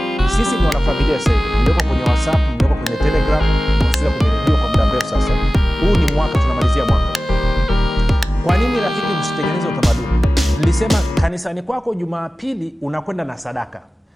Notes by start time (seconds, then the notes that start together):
Already playing: F3 G3 C4 F4 G4
0.19 F1 G4
0.32 F1
0.45 F3 G3 C4 G4
0.59 G1
0.72 F1 A#4, finger snap
0.85 F3 G3 C4 G4
0.99 G1
1.26 G#1 D#3 G#3 C4 G#4, kick
1.53 G#1
1.66 D#3 G#3 C4 G4, kick
1.80 C2 D#4, finger snap
2.06 D#3 G#3 C4 D#4 A#4, kick
2.33 kick
2.60 G#1 D#3 G#3 C4 D#4, kick
2.87 C5, finger snap
3.00 G#1 D#3 G#3 C4 G#4
3.13 F1
3.27 G1
3.40 G#1 D#3 G#3 C4 G#4 A#4
3.67 G#1
3.80 D#3 G#3 C4 G#4, kick
3.94 C2 C5, finger snap
4.20 D#3 G#3 C4 G#4 D#5, kick
4.47 kick
4.74 G#1 D#3 G#3 C4 G#4, kick
5.01 finger snap
5.14 G#1 D#3 G#3 C4 G#4
5.28 D#1 G#4
5.41 F1
5.54 D#1 D#3 G3 A#3 G4 A#4, kick
5.81 D#1
5.95 D#3 G3 A#3 F4, kick
6.08 G1 A#4, finger snap
6.35 D#3 G3 A#3 G4 C#5, kick
6.62 D#5, kick
6.88 D#1 D#3 G3 A#3 G4, kick
7.15 C5, finger snap
7.29 D#1 D#3 G3 A#3 G4
7.42 D#1
7.56 F1
7.69 D#1 D#3 G3 A#3 G4 A#4
7.96 D#1
8.09 D#3 G3 A#3 G4, kick
8.22 G1, finger snap
8.49 D#3 G3 A#3 G4 G#4, kick
8.76 G4
9.03 D#3 G3 A#3 G4
9.43 D#3 G3 A#3 G4
9.83 A#1 C#3 F3 A#3 F4, kick, snare
10.10 A#1
10.23 C#3 F3 A#3 C#4, kick
10.37 C#2, snare
10.63 C#3 F3 A#3 F4, kick
10.90 C#3 F3 A#3 C#4, kick, snare
11.17 A#1, kick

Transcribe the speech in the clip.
sisi ni wanafamilia sasa hivi. Mlioko kwenye whatsapp mlioko kwenye telegram mnaosikiza kwenye redio kwa muda mrefu sasa. Huu ni mwaka tunamalizia mwaka. Kwa nini rafiki usitengeneze utamaduni? Nilisema kanisani kwako jumapili unakwenda na sadaka